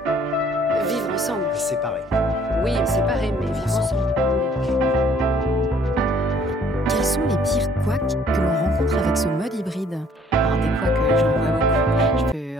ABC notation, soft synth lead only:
X:1
M:4/4
L:1/16
Q:1/4=117
K:Am
V:1 name="Soft synth lead"
e2 e4 c2 d4 d3 z | e4 d4 c2 e4 d2 | c4 c4 A4 B3 z | A4 B4 d4 d4 |
e4 A8 z4 | z4 c4 e3 d3 c2 |]